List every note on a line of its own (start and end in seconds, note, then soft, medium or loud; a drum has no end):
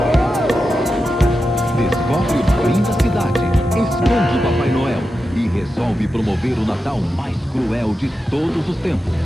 0.00 1.20 A#2 medium
0.00 0.85 A#3 medium
0.00 0.33 D#4 medium
0.00 0.13 F4 medium
0.14 0.49 F4 medium
0.14 kick medium
0.34 0.69 D#4 medium
0.34 shaker soft
0.50 1.05 F4 medium
0.50 cross-stick medium
0.50 shaker soft
0.69 2.31 D#4 medium
0.69 shaker soft
0.85 2.34 A#3 medium
0.85 shaker medium
1.06 1.57 F4 medium
1.06 shaker soft
1.21 2.62 A#2 medium
1.21 kick medium
1.21 shaker soft
1.41 1.77 C4 medium
1.41 shaker soft
1.57 1.92 F4 medium
1.57 shaker medium
1.67 shaker soft
1.77 2.12 C4 medium
1.92 2.47 F4 medium
1.92 cross-stick medium
1.92 shaker soft
2.13 2.83 C4 medium
2.13 shaker soft
2.28 3.71 A3 medium
2.28 shaker medium
2.48 2.99 F4 medium
2.48 kick medium
2.48 shaker soft
2.63 4.01 A#2 medium
2.63 shaker soft
2.74 shaker soft
2.83 3.19 C4 medium
2.83 shaker soft
2.92 shaker soft
2.99 3.35 F4 medium
2.99 kick medium
2.99 shaker medium
3.19 3.55 C4 medium
3.19 shaker soft
3.35 3.90 F4 medium
3.35 cross-stick medium
3.35 shaker soft
3.54 5.35 C4 medium
3.54 kick medium
3.54 shaker soft
3.71 4.16 A3 medium
3.71 shaker medium
3.91 4.16 F4 medium
3.91 shaker soft
4.02 7.18 A#2 medium
4.02 kick medium
4.02 snare medium
4.02 crash medium
4.06 7.22 F3 medium
4.06 7.26 A#3 medium
4.13 7.29 D4 medium
4.13 7.32 F4 medium